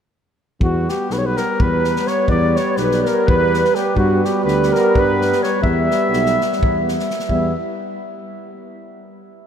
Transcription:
0.60 tuba E2, euphonium G3, french horn B3, cornet F#4, clarinet F#4, kick
0.89 cornet G4, clarinet G4, snare
1.10 tuba B1, cornet B4, clarinet B4, snare
1.17 clarinet C#5, cornet C#5
1.25 clarinet B4, cornet B4
1.37 cornet A#4, clarinet A#4, snare
1.60 tuba E2, clarinet B4, cornet B4, kick
1.84 snare
1.96 snare
2.07 clarinet C#5, cornet C#5, snare
2.28 tuba E2, clarinet D5, cornet D5, kick
2.55 clarinet C#5, cornet C#5, snare
2.77 tuba B1, cornet B4, clarinet B4, snare
2.92 snare
3.05 clarinet A#4, cornet A#4, snare
3.26 tuba E2, clarinet B4, kick
3.30 cornet B4
3.54 snare
3.65 snare
3.75 cornet G4, clarinet G4, snare
3.95 tuba G2, euphonium G3, french horn B3, clarinet F#4, cornet F#4, kick
4.23 clarinet G4, cornet G4, snare
4.44 tuba D2, cornet B4, clarinet B4, snare
4.63 snare
4.72 clarinet A#4, cornet A#4, snare
4.95 tuba G2, clarinet B4, kick
4.99 cornet B4
5.22 snare
5.32 snare
5.43 clarinet C#5, cornet C#5, snare
5.61 tuba E2, euphonium G3, french horn B3, clarinet E5, cornet E5, kick
5.91 snare
6.10 tuba B1, snare
6.26 snare
6.41 snare
6.53 snare
6.59 tuba E2, kick
6.88 snare
7.00 snare
7.11 snare
7.20 snare
7.28 tuba E2, euphonium G3, french horn B3, clarinet E4, cornet E5, kick

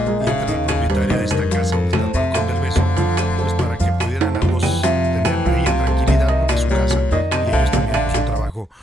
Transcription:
Already playing: upright bass A#1, baritone saxophone A#2, vibraphone D#5
0.06 grand piano G#3 G#4 A#4, high bongo, high conga, maracas
0.20 baritone saxophone C3, vibraphone E5
0.27 baritone saxophone C#3, vibraphone F5, high bongo, high conga, high timbale, maracas
0.48 upright bass D#2, grand piano D#3 D#4 D#5, maracas
0.68 baritone saxophone C#3, vibraphone F5, high bongo, high conga, high timbale, claves, maracas
0.89 baritone saxophone G2, grand piano G3 G4 A#4, vibraphone C5, high conga, high timbale, maracas
1.09 upright bass F2, grand piano D#3 D#4 D#5, high bongo, low bongo, high conga, low timbale, maracas
1.31 baritone saxophone G2, vibraphone A#4, high bongo, high conga, high timbale, claves, maracas
1.51 grand piano F3 F4 F5, high bongo, maracas
1.72 baritone saxophone F2, vibraphone A4, high bongo, high conga, high timbale, maracas
1.93 baritone saxophone A2, grand piano A3 A4 C5, vibraphone C5, high bongo, high conga, high timbale, claves, maracas
2.14 upright bass F2, baritone saxophone C3, vibraphone E5, high conga, maracas
2.34 baritone saxophone D3, grand piano A3 A4 C5, vibraphone F5, high bongo, high conga, high timbale, claves, maracas
2.55 high bongo, high conga, maracas
2.76 upright bass F2, grand piano A3 A4 C5, high bongo, low bongo, high conga, high timbale, low timbale, maracas
2.97 grand piano F3 F4 F5, high bongo, high conga, high timbale, maracas
3.17 grand piano A3 A4 C5, high bongo, high conga, high timbale, claves, maracas
3.38 grand piano A3 A4 C5, high bongo, high conga, maracas
3.59 high bongo, high conga, high timbale, maracas
3.80 upright bass F2, grand piano F3 F4 F5, maracas
4.00 high bongo, high conga, high timbale, claves, maracas
4.21 grand piano A3 A4 C5, high conga, high timbale, maracas
4.35 high timbale
4.42 upright bass F2, grand piano F3 F4 F5, high bongo, low bongo, high conga, maracas
4.49 low timbale
4.62 baritone saxophone E3, vibraphone G5, high bongo, high conga, low timbale, claves, maracas
4.83 baritone saxophone C3, grand piano F3 F4 E5, vibraphone E5, high bongo, high conga, high timbale, maracas
5.04 high conga, maracas
5.25 baritone saxophone E3, grand piano A3 A4 C5, vibraphone G5, high bongo, high conga, high timbale, low timbale, claves, maracas
5.45 upright bass C2, grand piano F3 F4 F5, high bongo, maracas
5.66 baritone saxophone C3, vibraphone F5, high bongo, high conga, low conga, high timbale, claves, maracas
5.87 grand piano A3 A4 C5, high bongo, high conga, high timbale, maracas
6.07 upright bass C2, baritone saxophone C3, vibraphone E5, high bongo, low bongo, high conga, low timbale, maracas
6.28 grand piano D#3 D#4 D#5, high timbale, maracas
6.49 baritone saxophone A#2, vibraphone D5, high bongo, high conga, high timbale, claves, maracas
6.69 baritone saxophone A#2, grand piano G3 G4 A#4, vibraphone C#5, high conga, maracas
6.90 high bongo, high conga, high timbale, low timbale, maracas
7.11 upright bass F2, baritone saxophone A#2, grand piano D#3 D#4 D#5, vibraphone D5, high bongo, high conga, maracas
7.31 baritone saxophone C3, vibraphone D#5, high bongo, high conga, high timbale, claves, maracas
7.45 baritone saxophone C3, vibraphone E5
7.52 upright bass C2, baritone saxophone D3, grand piano A3 A4 C5, vibraphone F5, high bongo, high conga, maracas
7.73 upright bass A#1, high bongo, low bongo, high conga, high timbale, low timbale, maracas
7.87 baritone saxophone C3, vibraphone E5
7.94 grand piano D3 D4 D5, baritone saxophone D3, vibraphone F5, high conga, high timbale, claves, maracas
8.14 grand piano D3 D4 D5, high bongo, high conga, high timbale, maracas
8.35 high conga, maracas

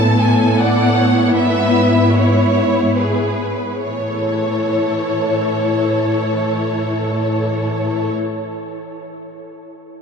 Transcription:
Already playing: cello section A2, viola section B3 E4, violin section A4 A5
0.22 violin section G#5
0.59 violin section D5 F#5
0.97 violin section C#5
1.34 cello section G#2, violin section B4 E5
2.14 violin section E4 C#5
2.98 violin section G#4 B4
3.85 cello section A2, viola section E3 E4, violin section A4 C#5

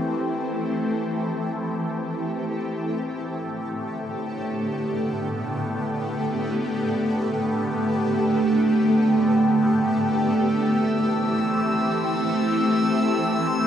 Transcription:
Already playing: ambient pad E3 A3 C4 G4 A4
2.84 ambient pad A2
3.01 ambient pad D3
3.43 ambient pad B3
9.79 ambient pad E3, synth texture E6
10.22 ambient pad C4

